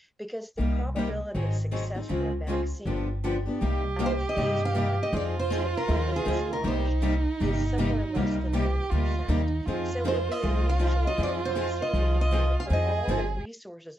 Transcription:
0.57 upright bass C2, steel-string acoustic guitar C3 G3 A#3 D#4 G4
0.96 steel-string acoustic guitar C3 G3 A#3 D#4 G4
1.34 upright bass G#1, steel-string acoustic guitar D#3 F#3 C4 D#4 G#4
1.71 steel-string acoustic guitar D#3 F#3 C4 D#4 G#4
1.94 steel-string acoustic guitar C4 D#4 G#4
2.09 upright bass C#2, steel-string acoustic guitar C#3 G#3 C4 F4 G#4
2.47 steel-string acoustic guitar C#3 G#3 C4 F4 G#4
2.85 upright bass G1, steel-string acoustic guitar D3 F3 B3 D4 G4
3.24 steel-string acoustic guitar D3 F3 B3 D4 G4
3.46 steel-string acoustic guitar B3 D4 G4
3.61 upright bass C2, steel-string acoustic guitar C3 G3 A#3 D#4 G4, violin G4
3.99 steel-string acoustic guitar C3 G3 A#3 D#4 G4
4.06 steel-string acoustic guitar C5
4.29 steel-string acoustic guitar D#5
4.37 upright bass G2, steel-string acoustic guitar C3 G3 A#3 D#4 G4
4.65 steel-string acoustic guitar F5
4.75 steel-string acoustic guitar C3 G3 A#3 D#4 G4
5.03 steel-string acoustic guitar D#5
5.12 upright bass F2, steel-string acoustic guitar F3 C4 D#4 G#4, violin F4
5.17 steel-string acoustic guitar D5
5.39 steel-string acoustic guitar C5
5.50 steel-string acoustic guitar F3 C4 D#4 G#4
5.77 steel-string acoustic guitar A#4
5.88 upright bass D#2, steel-string acoustic guitar F3 C4 D#4 G#4
6.16 steel-string acoustic guitar G#4
6.25 upright bass D2, steel-string acoustic guitar F3 C4 D#4 G#4
6.53 steel-string acoustic guitar A#4
6.64 upright bass C2, steel-string acoustic guitar C3 G3 A#3 D#4 G4 C5, violin D#4
7.02 steel-string acoustic guitar C3 G3 A#3 D#4 G4
7.41 upright bass G1, steel-string acoustic guitar C3 G3 A#3 D#4 G4
7.78 steel-string acoustic guitar C3 G3 A#3 D#4 G4
8.16 upright bass C2, steel-string acoustic guitar C3 G3 A#3 D#4 G4
8.53 steel-string acoustic guitar C3 G3 A#3 D#4 G4, violin G4
8.91 upright bass D2, steel-string acoustic guitar C3 G3 A#3 D#4 G4, violin F4
9.28 upright bass D#2, steel-string acoustic guitar C3 G3 A#3 D#4 G4, violin D#4
9.66 upright bass F2, steel-string acoustic guitar F3 C4 D#4 G#4, violin F4
10.04 steel-string acoustic guitar F3 C4 D#4 G#4 C5
10.32 steel-string acoustic guitar D#5
10.42 upright bass C2, steel-string acoustic guitar F3 C4 D#4 G#4
10.69 steel-string acoustic guitar F5
10.79 steel-string acoustic guitar F3 C4 D#4 G#4
11.07 steel-string acoustic guitar D#5
11.17 upright bass F2, steel-string acoustic guitar F3 C4 D#4 G#4
11.23 steel-string acoustic guitar D5
11.45 steel-string acoustic guitar C5
11.55 steel-string acoustic guitar F3 C4 D#4 G#4
11.82 steel-string acoustic guitar D#5
11.94 upright bass C2, steel-string acoustic guitar F3 C4 D#4 G#4
12.21 steel-string acoustic guitar D#5
12.32 steel-string acoustic guitar F3 C4 D#4 G#4
12.60 steel-string acoustic guitar F5
12.68 upright bass F2, steel-string acoustic guitar F3 C4 D#4 G#4, violin G#4
12.73 steel-string acoustic guitar D#5
13.08 upright bass G1, steel-string acoustic guitar F3 C4 D#4 G#4

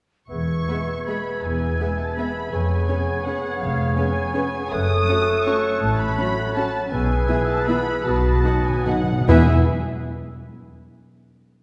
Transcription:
0.30 double bass section E1, cello section E2, bassoon B3, clarinet G#4, oboe E5, violin section C#6, flute section G#6
0.68 french horn section G#3 B3, viola section B3 G#4, violin section B4 E5
1.06 french horn section G#3 B3, viola section B3 G#4, violin section B4 E5 B5
1.43 double bass section E1, cello section E2, violin section G#5
1.80 french horn section G#3 B3, viola section B3 G#4, violin section B4 E5
1.99 violin section A5
2.17 french horn section G#3 B3, viola section B3 G#4, violin section B4 E5 B5
2.52 double bass section F1, cello section F2, bassoon B3, clarinet G#4, oboe C#5, violin section G#5, flute section G#6
2.88 french horn section B3 C#4, viola section C#4 G#4, violin section B4 C#5
3.25 french horn section B3 C#4, viola section C#4 G#4, violin section B4 C#5 F#5
3.60 double bass section F1, cello section F2, violin section F5
3.96 french horn section B3 C#4, viola section C#4 G#4, violin section B4 C#5 G#5
4.33 french horn section B3 C#4, viola section C#4 G#4, violin section B4 C#5
4.71 double bass section F#1, cello section F#2, bassoon A3, clarinet A4, oboe C#5, violin section D#6, flute section F#6
5.08 french horn section A3 C#4, viola section C#4 F#4, violin section A4 C#5
5.46 french horn section A3 C#4, viola section C#4 F#4, violin section A4 C#5 C#6
5.81 double bass section A1, cello section A2, violin section A5
5.98 violin section B5
6.18 french horn section F#3 C#4, viola section C#4 F#4, violin section A4 C#5
6.56 french horn section F#3 C#4, viola section C#4 F#4, violin section A4 C#5 A5
6.91 double bass section B1, timpani B2, cello section B2, bassoon B3, clarinet G#4, oboe B4, violin section G#5, flute section E6
7.28 french horn section E3 E4, viola section B3 E4, violin section G#4 E5
7.47 violin section A5
7.66 french horn section E3 E4, viola section B3 E4, violin section G#4 E5 B5
8.04 double bass section B1, timpani B2, cello section B2, clarinet F#4, violin section A5, flute section D#6
8.13 timpani B2
8.21 timpani B2
8.29 timpani B2
8.36 timpani B2
8.44 french horn section F#3 D#4, viola section B3 D#4, violin section F#4 F#5
8.53 timpani B2
8.60 timpani B2
8.65 violin section G#5
8.70 timpani B2
8.78 timpani B2
8.86 timpani B2, french horn section F#3 D#4, viola section B3 D#4, violin section F#4 F#5
8.95 timpani B2
9.03 timpani B2
9.12 timpani B2
9.21 timpani B2
9.27 double bass section E1, cello section E2, timpani E2, french horn section E3 E4, bassoon B3, viola section B3 E4, clarinet E4, violin section G#4 E5 G#5, oboe B4, flute section E6

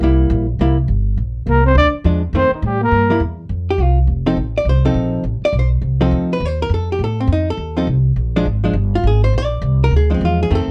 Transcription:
0.01 upright bass C2, hollow-body jazz guitar G3 A#3 E4
0.30 upright bass A#1
0.59 upright bass C2, hollow-body jazz guitar G3 A#3 E4
0.88 upright bass G1
1.17 upright bass A#1
1.47 upright bass C2, trombone A#3, trumpet A#4
1.64 trombone C4, trumpet C5
1.75 upright bass D2, trombone D4, trumpet D5
2.04 upright bass E2, hollow-body jazz guitar F3 G#3 D4
2.33 upright bass F2, hollow-body jazz guitar D#3 A3 C4, trombone C4, trumpet C5
2.51 trombone D#3, trumpet D#4, muted upright bass stroke
2.62 upright bass A2, trombone G3, trumpet G4
2.81 trombone A#3, trumpet A#4
2.91 upright bass G2
3.10 hollow-body jazz guitar G3 A#3 E4
3.20 upright bass E2
3.49 upright bass F2
3.71 hollow-body jazz guitar G4
3.78 upright bass C2
3.82 hollow-body jazz guitar F4
4.07 upright bass F1
4.26 hollow-body jazz guitar F3 C4 D#4 A4
4.37 upright bass A1
4.58 hollow-body jazz guitar D5
4.65 upright bass C2
4.69 hollow-body jazz guitar C5
4.85 hollow-body jazz guitar F3 C4 D#4 A4
4.94 upright bass A#1
5.24 upright bass A1
5.42 hollow-body jazz guitar D5, muted upright bass stroke
5.53 upright bass B1
5.59 hollow-body jazz guitar C5
5.82 upright bass C2
6.01 hollow-body jazz guitar F3 C4 D#4 A4
6.11 upright bass D2
6.33 hollow-body jazz guitar B4
6.40 upright bass D#2
6.45 hollow-body jazz guitar C5
6.62 hollow-body jazz guitar A#4
6.69 upright bass F2
6.74 hollow-body jazz guitar A4
6.92 hollow-body jazz guitar G4
6.99 upright bass A2
7.04 hollow-body jazz guitar A4
7.20 hollow-body jazz guitar C4
7.27 upright bass F2
7.33 hollow-body jazz guitar D#4
7.50 hollow-body jazz guitar A4
7.57 upright bass D#2
7.77 hollow-body jazz guitar F3 C4 D#4 A4
7.87 upright bass C2
8.16 upright bass A#1
8.36 hollow-body jazz guitar F3 G#3 D4
8.45 upright bass G#1
8.64 hollow-body jazz guitar F3 G#3 D4
8.73 upright bass G1
8.95 hollow-body jazz guitar F4
9.03 upright bass G#1, hollow-body jazz guitar G#4
9.24 hollow-body jazz guitar C5
9.33 upright bass A#1
9.38 hollow-body jazz guitar D5
9.62 upright bass C2
9.84 hollow-body jazz guitar A#4
9.91 upright bass D2
9.96 hollow-body jazz guitar G#4
10.10 hollow-body jazz guitar F3 G#3 D4
10.14 hollow-body jazz guitar C4
10.21 upright bass E2
10.25 hollow-body jazz guitar F4
10.43 hollow-body jazz guitar G#4
10.50 upright bass F2, hollow-body jazz guitar D#3 A3 C4
10.55 hollow-body jazz guitar A4
10.67 muted upright bass stroke

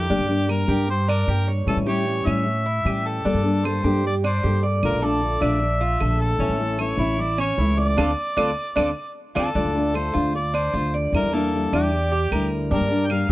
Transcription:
Already playing: harmonica G4
0.09 upright bass G2, nylon-string guitar D3 G3 A#3 D4 G4, cuban tres D4
0.18 upright bass G2
0.29 nylon-string guitar G3 A#3 D4 G4
0.49 nylon-string guitar G3 A#3 D4 G4, cuban tres A#4, harmonica A#4, claves
0.68 upright bass G2, nylon-string guitar G3 A#3 D4 G4, cuban tres G4
0.88 harmonica C5, muted nylon-string guitar stroke
1.08 cuban tres D4, harmonica A#4, claves
1.27 upright bass G2, nylon-string guitar G3 A#3 D4 G4, cuban tres G4
1.48 cuban tres C#5
1.67 upright bass A2, nylon-string guitar E3 G3 C#4 E4, harmonica A4, claves
1.77 upright bass A2
1.86 nylon-string guitar G3 C#4 E4, cuban tres G4, harmonica C#5
2.06 nylon-string guitar E3 G3 C#4 E4
2.25 upright bass A2, nylon-string guitar G3 C#4 E4, cuban tres C#4, harmonica E5, claves
2.45 muted nylon-string guitar stroke
2.66 cuban tres E4
2.84 upright bass A2, nylon-string guitar E3 G3 C#4 E4, cuban tres G4, claves
3.08 harmonica A4
3.24 upright bass G2, nylon-string guitar D3 G3 A#3 D4 A4, cuban tres D4
3.34 upright bass G2
3.44 nylon-string guitar G3 A#3 D4 A4
3.65 nylon-string guitar G3 A#3 D4 A4, cuban tres A4, harmonica C5, claves
3.84 upright bass G2, nylon-string guitar G3 A#3 D4 A4, cuban tres G4
4.07 harmonica D5
4.24 cuban tres D4, harmonica C5, claves
4.43 upright bass G2, nylon-string guitar G3 A#3 D4 A4, cuban tres G4
4.63 cuban tres D5
4.83 upright bass A#1, nylon-string guitar D3 A3 D4 F4, harmonica A#4, claves
4.92 upright bass A#1
5.02 nylon-string guitar A3 D4 F4, cuban tres A4, harmonica D5
5.22 nylon-string guitar D3 A3 D4 F4
5.41 upright bass A#1, nylon-string guitar A3 D4 F4, cuban tres D4, harmonica E5, claves
5.62 muted nylon-string guitar stroke
5.81 cuban tres F4
6.00 upright bass A#1, nylon-string guitar D3 A3 D4 F4, cuban tres A4, claves
6.21 harmonica A4
6.39 upright bass A1, nylon-string guitar E3 A3 C#4 E4, cuban tres C#4
6.49 upright bass A1
6.59 nylon-string guitar A3 C#4 E4
6.78 nylon-string guitar E3 A3 C#4 E4, cuban tres A4, harmonica C#5, claves
6.97 upright bass A1, nylon-string guitar C#4 E4, cuban tres E4
7.02 nylon-string guitar A3
7.19 harmonica D5, muted nylon-string guitar stroke
7.38 cuban tres C#4, harmonica C#5, claves
7.58 upright bass C#2, nylon-string guitar E3 A3 C#4 E4, cuban tres E4
7.77 cuban tres D5, harmonica D5
7.97 upright bass D2, nylon-string guitar A3 C4 D4, cuban tres D4 F4 A4, claves
8.37 upright bass D2, nylon-string guitar A3 C4 D4, cuban tres D4 F4 A4, claves
8.76 upright bass D2, nylon-string guitar A3 C4 D4, cuban tres D4 F4 A4, claves
9.35 upright bass D2, nylon-string guitar A3 C4 D4, cuban tres D4 F4 A4, harmonica A4, claves
9.55 upright bass D2, nylon-string guitar D3 A3 D4 F4, cuban tres D4
9.65 upright bass D2
9.75 nylon-string guitar A3 D4 F4
9.94 nylon-string guitar D3 A3 D4 F4, cuban tres A4, harmonica C5, claves
10.14 upright bass D2, nylon-string guitar A3 D4 F4, cuban tres F4
10.34 harmonica D5, muted nylon-string guitar stroke
10.54 cuban tres D4, harmonica C5, claves
10.74 upright bass D2, nylon-string guitar D3 A3 D4 F4, cuban tres F4
10.94 cuban tres D5
11.12 upright bass E2, nylon-string guitar D3 G3 D4 E4, harmonica A#4, claves
11.23 upright bass E2
11.33 nylon-string guitar G3 D4 E4, cuban tres A#3, harmonica A4
11.54 nylon-string guitar D3 G3 D4 E4
11.73 upright bass E2, nylon-string guitar G3 D4 E4, cuban tres D4, harmonica G4, claves
11.93 muted nylon-string guitar stroke
12.12 cuban tres G4
12.31 upright bass D2, nylon-string guitar D3 G3 D4 E4, cuban tres A#4, claves
12.70 upright bass G2, nylon-string guitar D3 G3 A#3 D4 G4, cuban tres D4, harmonica A#4
12.80 upright bass G2
12.90 nylon-string guitar G3 A#3 D4 G4
13.06 nylon-string guitar G3, cuban tres A#4, harmonica G5, claves
13.11 nylon-string guitar A#3 D4 G4, harmonica F5
13.29 upright bass G2

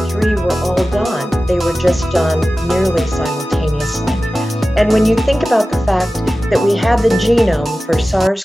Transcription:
Already playing: fingered electric bass E2, string section E3 D#6, reed electric piano B3 F#4 G#4
0.09 closed hi-hat, cabasa
0.22 clean electric guitar G#4, kick, closed hi-hat, cabasa
0.37 fingered electric bass E1, clean electric guitar E4, closed hi-hat, cabasa
0.49 reed electric piano B3 F#4 G#4, clean electric guitar E4, open hi-hat
0.65 closed hi-hat, cabasa
0.77 clean electric guitar E5, kick, snare, closed hi-hat, cabasa
0.92 fingered electric bass E1, reed electric piano B3 F#4 G#4, closed hi-hat, cabasa
1.05 clean electric guitar E5, open hi-hat
1.20 clean electric guitar E4, closed hi-hat, cabasa
1.32 fingered electric bass E1, reed electric piano B3 D#4 F#4 G#4, kick, closed hi-hat, cabasa
1.48 closed hi-hat, cabasa
1.60 clean electric guitar E4, open hi-hat
1.74 fingered electric bass E1, reed electric piano B3 F#4 B4, closed hi-hat, cabasa
1.87 clean electric guitar E5, kick, snare, closed hi-hat, cabasa
2.02 clean electric guitar E4, closed hi-hat, cabasa
2.15 fingered electric bass E2, reed electric piano B3 F#4 G#4, clean electric guitar E5, open hi-hat
2.30 closed hi-hat, cabasa
2.42 clean electric guitar G#4, kick, closed hi-hat, cabasa
2.57 fingered electric bass E1, clean electric guitar E4, open hi-hat, cabasa
2.69 reed electric piano B3 F#4 G#4, clean electric guitar E4, open hi-hat
2.85 closed hi-hat, cabasa
2.97 clean electric guitar E5, kick, snare, closed hi-hat, cabasa
3.12 fingered electric bass E1, reed electric piano B3 C#4 E4 G#4, closed hi-hat, cabasa
3.25 clean electric guitar A5, open hi-hat
3.39 clean electric guitar A4, closed hi-hat, cabasa
3.52 fingered electric bass A1, reed electric piano B3 C#4 E4 G#4, kick, closed hi-hat, cabasa
3.68 closed hi-hat, cabasa
3.80 clean electric guitar A4, open hi-hat
3.94 fingered electric bass A1, reed electric piano B3 C#4 E4 A4, closed hi-hat, cabasa
4.07 clean electric guitar A5, kick, snare, closed hi-hat, cabasa
4.22 clean electric guitar A4, closed hi-hat, cabasa
4.34 fingered electric bass A2, reed electric piano B3 C#4 E4, clean electric guitar A5, open hi-hat
4.50 closed hi-hat, cabasa
4.62 clean electric guitar C#5, kick, closed hi-hat, cabasa
4.77 fingered electric bass A1, clean electric guitar A4, closed hi-hat, cabasa
4.90 reed electric piano B3 C#4 E4, clean electric guitar A4, open hi-hat
5.05 closed hi-hat, cabasa
5.17 clean electric guitar A5, kick, snare, closed hi-hat, cabasa
5.32 fingered electric bass A1, reed electric piano B3 C#4 E4, closed hi-hat, cabasa
5.45 clean electric guitar A5, open hi-hat
5.60 clean electric guitar A4, closed hi-hat, cabasa
5.72 fingered electric bass A1, reed electric piano B3 C#4 E4 G#4, kick, closed hi-hat, cabasa
5.88 closed hi-hat, cabasa
6.00 clean electric guitar A4, open hi-hat
6.15 fingered electric bass A1, reed electric piano B3 C#4 E4 A4, closed hi-hat, cabasa
6.27 clean electric guitar A5, kick, snare, closed hi-hat, cabasa
6.42 clean electric guitar A4, closed hi-hat, cabasa
6.55 fingered electric bass A2, reed electric piano B3 C#4 E4, clean electric guitar A5, open hi-hat
6.70 closed hi-hat, cabasa
6.83 clean electric guitar C#5, kick, closed hi-hat, cabasa
6.98 fingered electric bass A1, clean electric guitar A4, open hi-hat, cabasa
7.10 reed electric piano B3 C#4 E4 A4, clean electric guitar A4, open hi-hat
7.25 closed hi-hat, cabasa
7.38 clean electric guitar A5, kick, snare, closed hi-hat, cabasa
7.52 fingered electric bass A1, reed electric piano B3 C#4 E4, closed hi-hat, cabasa
7.65 clean electric guitar A5, open hi-hat
7.80 clean electric guitar A4, closed hi-hat, cabasa
7.92 fingered electric bass E1, reed electric piano B3 D#4 F#4 G#4, string section C#4 C#5, kick, closed hi-hat, crash, ride, cabasa
8.08 closed hi-hat, cabasa
8.20 clean electric guitar E4, open hi-hat

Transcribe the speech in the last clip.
three were all done. They were just done nearly simultaneously. And when you think about the fact that we had the genome for SARS